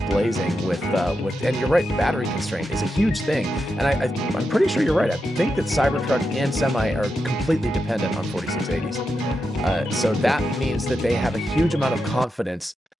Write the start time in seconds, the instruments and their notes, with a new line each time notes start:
0.00 clean electric guitar B3 D#4 G#4, shekere
0.11 fingered electric bass G#2, clean electric guitar D#3, tonewheel organ A#3 B3 F#4, kick, closed hi-hat, claves, shekere
0.23 muted clean electric guitar stroke
0.35 clean electric guitar E3 F#3 B3 D#4 G#4, closed hi-hat, shekere
0.46 fingered electric bass G#2, muted clean electric guitar stroke, snare, claves, shekere
0.58 clean electric guitar D#3, closed hi-hat, shekere
0.70 muted clean electric guitar stroke, snare, shekere
0.81 fingered electric bass G#2, clean electric guitar F#3 B3 D#4 G#4, tonewheel organ A#3 B3 F#4, closed hi-hat, claves
0.89 tonewheel organ A#4
0.93 clean electric guitar C#3, tonewheel organ B4, muted clean electric guitar stroke, snare, closed hi-hat, shekere
1.04 fingered electric bass G#2, tonewheel organ G#4, muted clean electric guitar stroke, kick, closed hi-hat, shekere
1.19 clean electric guitar C#3, tonewheel organ A#4
1.23 tonewheel organ B4
1.30 muted clean electric guitar stroke, closed hi-hat, claves, shekere
1.40 fingered electric bass B2, clean electric guitar D#3, tonewheel organ G#4, closed hi-hat, shekere
1.50 clean electric guitar F#3 D#4, tonewheel organ A#4, muted clean electric guitar stroke, closed hi-hat, claves, shekere
1.54 clean electric guitar G#4, tonewheel organ B4
1.66 clean electric guitar C#3, muted clean electric guitar stroke, kick
1.73 tonewheel organ G#4
1.77 fingered electric bass G#2, muted clean electric guitar stroke, open hi-hat, shekere
1.86 clean electric guitar D#3, tonewheel organ G#4
1.90 clean electric guitar B3 D#4 G#4, kick, shekere
1.98 fingered electric bass G#2, tonewheel organ A#3 B3 F#4, kick, closed hi-hat, claves
2.02 shekere
2.13 clean electric guitar C#3, muted clean electric guitar stroke
2.24 clean electric guitar D#3 F#3 B3 D#4 G#4, closed hi-hat, shekere
2.36 fingered electric bass G#2, muted clean electric guitar stroke, snare, closed hi-hat, claves, shekere
2.48 closed hi-hat, shekere
2.60 clean electric guitar D#3, muted clean electric guitar stroke, snare, shekere
2.71 fingered electric bass G#2, clean electric guitar D#3 F#3 D#4 G#4, kick, open hi-hat, claves
2.84 clean electric guitar C#3, muted clean electric guitar stroke, snare, shekere
2.95 fingered electric bass G#2, clean electric guitar D#3, tonewheel organ G#4, muted clean electric guitar stroke, kick, closed hi-hat, shekere
3.07 clean electric guitar C#3, tonewheel organ D#4, kick
3.19 muted clean electric guitar stroke, snare, closed hi-hat, claves, shekere
3.31 fingered electric bass B2, clean electric guitar D#3, closed hi-hat, shekere
3.44 clean electric guitar F#3 B3 D#4 G#4, closed hi-hat, claves, shekere
3.56 clean electric guitar C#3, tonewheel organ G#4, muted clean electric guitar stroke, kick, snare
3.68 fingered electric bass G#2, clean electric guitar D#3, muted clean electric guitar stroke, closed hi-hat, shekere
3.80 clean electric guitar B3 D#4 G#4, tonewheel organ D4 D#4, kick, snare, closed hi-hat, shekere
3.91 fingered electric bass G#2, clean electric guitar D#3, tonewheel organ A#3 B3 F#4, kick, closed hi-hat, claves, shekere
4.05 tonewheel organ F#4, muted clean electric guitar stroke
4.15 clean electric guitar E3 F#3 B3 D#4 G#4, snare, closed hi-hat, shekere
4.28 fingered electric bass G#2, tonewheel organ D#4, muted clean electric guitar stroke, snare, claves, shekere
4.40 clean electric guitar D#3, tonewheel organ D#4, closed hi-hat, shekere
4.52 muted clean electric guitar stroke, snare, shekere
4.64 fingered electric bass G#2, clean electric guitar F#3 B3 D#4 G#4, closed hi-hat, claves
4.75 clean electric guitar C#3, muted clean electric guitar stroke, snare, closed hi-hat, shekere
4.86 fingered electric bass G#2, tonewheel organ C5 C#5, muted clean electric guitar stroke, kick, closed hi-hat, shekere
5.00 clean electric guitar C#3
5.07 tonewheel organ B4
5.11 muted clean electric guitar stroke, closed hi-hat, claves, shekere
5.22 fingered electric bass B2, clean electric guitar D#3, tonewheel organ F#4, snare, closed hi-hat, shekere
5.35 clean electric guitar F#3 B3 D#4 G#4, tonewheel organ C5, closed hi-hat, claves, shekere
5.40 tonewheel organ C#5
5.47 clean electric guitar C#3, muted clean electric guitar stroke, kick
5.55 tonewheel organ B4
5.60 fingered electric bass G#2, muted clean electric guitar stroke, open hi-hat, shekere
5.70 clean electric guitar D#3 B3 D#4 G#4, tonewheel organ F#4, kick, shekere
5.82 fingered electric bass G#2, tonewheel organ A#3 B3 F#4 C5, kick, closed hi-hat, claves, shekere
5.86 tonewheel organ C#5
5.96 clean electric guitar C#3, muted clean electric guitar stroke, snare
6.00 tonewheel organ B4
6.07 clean electric guitar D#3 F#3 B3 D#4 G#4, closed hi-hat, shekere
6.18 fingered electric bass G#2, tonewheel organ F#4, muted clean electric guitar stroke, snare, closed hi-hat, claves, shekere
6.31 clean electric guitar C#3, tonewheel organ G#4, snare, closed hi-hat, shekere
6.44 clean electric guitar D#3, muted clean electric guitar stroke, snare, shekere
6.55 fingered electric bass G#2, clean electric guitar D#3 F#3 B3 D#4, kick, open hi-hat, claves
6.59 clean electric guitar G#4
6.67 clean electric guitar C#3, muted clean electric guitar stroke, snare, shekere
6.78 fingered electric bass G#2, clean electric guitar D#3, muted clean electric guitar stroke, kick, snare, closed hi-hat, shekere
6.92 clean electric guitar C#3, kick
7.03 tonewheel organ A#3 B3 F#4, muted clean electric guitar stroke, snare, closed hi-hat, claves, shekere
7.16 fingered electric bass B2, clean electric guitar D#3, snare, closed hi-hat, shekere
7.26 clean electric guitar B3 D#4 G#4, closed hi-hat, claves, shekere
7.40 clean electric guitar C#3, muted clean electric guitar stroke, kick, snare
7.50 fingered electric bass G#2, clean electric guitar D#3, muted clean electric guitar stroke, closed hi-hat, shekere
7.63 clean electric guitar B3 D#4 G#4, kick, closed hi-hat, shekere
7.74 fingered electric bass G#2, clean electric guitar D#3, kick, closed hi-hat, claves, shekere
7.87 muted clean electric guitar stroke, snare
7.98 clean electric guitar E3 F#3 B3 D#4 G#4, closed hi-hat, shekere
8.11 fingered electric bass G#2, muted clean electric guitar stroke, snare, claves, shekere
8.23 clean electric guitar D#3, snare, closed hi-hat, shekere
8.36 muted clean electric guitar stroke, snare, shekere
8.46 fingered electric bass G#2, clean electric guitar F#3 B3 D#4 G#4, tonewheel organ A#3 B3 F#4, closed hi-hat, claves
8.59 clean electric guitar C#3, muted clean electric guitar stroke, snare, closed hi-hat, shekere
8.69 fingered electric bass G#2, tonewheel organ C5, muted clean electric guitar stroke, kick, closed hi-hat, shekere
8.73 tonewheel organ C#5
8.83 muted clean electric guitar stroke
8.90 tonewheel organ B4
8.94 muted clean electric guitar stroke, closed hi-hat, claves, shekere
9.07 fingered electric bass B2, clean electric guitar D#3, snare, closed hi-hat, shekere
9.17 clean electric guitar F#3 B3, tonewheel organ C5 C#5, closed hi-hat, claves, shekere
9.21 clean electric guitar D#4 G#4
9.31 clean electric guitar C#3, muted clean electric guitar stroke, kick
9.36 tonewheel organ B4
9.42 fingered electric bass G#2, tonewheel organ A#3 B3 F#4, muted clean electric guitar stroke, open hi-hat, shekere
9.54 clean electric guitar D#3 G#4, tonewheel organ F#4, kick, snare, shekere
9.58 clean electric guitar B3 D#4
9.65 fingered electric bass G#2, tonewheel organ C5, kick, closed hi-hat, claves, shekere
9.70 tonewheel organ C#5
9.79 clean electric guitar C#3, muted clean electric guitar stroke
9.86 tonewheel organ B4
9.90 clean electric guitar D#3 F#3 B3 D#4 G#4, tonewheel organ A#3 B3 F#4, snare, closed hi-hat, shekere
10.03 fingered electric bass G#2, tonewheel organ F#4, muted clean electric guitar stroke, snare, closed hi-hat, claves, shekere
10.14 clean electric guitar C#3, closed hi-hat, shekere
10.18 tonewheel organ B3 G#4
10.26 clean electric guitar D#3, muted clean electric guitar stroke, snare, shekere
10.38 fingered electric bass G#2, clean electric guitar D#3 F#3 B3 D#4 G#4, kick, open hi-hat, claves
10.51 clean electric guitar C#3, muted clean electric guitar stroke, snare, shekere
10.62 fingered electric bass G#2, clean electric guitar D#3, muted clean electric guitar stroke, kick, closed hi-hat, shekere
10.75 clean electric guitar C#3, kick
10.86 fingered electric bass D#2, muted clean electric guitar stroke, snare, closed hi-hat, claves, shekere
10.99 clean electric guitar D#3, snare, closed hi-hat, shekere
11.10 fingered electric bass F#2, clean electric guitar F#3 B3 D#4 G#4, closed hi-hat, claves, shekere
11.23 clean electric guitar C#3, muted clean electric guitar stroke, kick, snare
11.34 fingered electric bass G#2, clean electric guitar D#3, muted clean electric guitar stroke, snare, closed hi-hat, shekere
11.38 tonewheel organ F#4
11.47 clean electric guitar B3 D#4 G#4, kick, snare, closed hi-hat, shekere
11.52 tonewheel organ G#4
11.58 fingered electric bass G#2, clean electric guitar D#3, kick, closed hi-hat, high conga, low conga, claves, shekere
11.62 tonewheel organ B4
11.71 tonewheel organ C5, muted clean electric guitar stroke
11.76 tonewheel organ C#5
11.82 clean electric guitar E3 F#3 D#4 G#4, snare, closed hi-hat, shekere
11.94 fingered electric bass G#2, muted clean electric guitar stroke, snare, claves, shekere
12.06 clean electric guitar D#3, closed hi-hat, high conga, low conga, shekere
12.19 muted clean electric guitar stroke, snare, high conga, shekere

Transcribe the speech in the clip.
blazing with uh with and you're right, the battery constraint is a huge thing. And I, I I'm pretty sure you're right. I think that Cybertruck and Semi are completely dependent on 4680s. Uh, so that means that they have a huge amount of confidence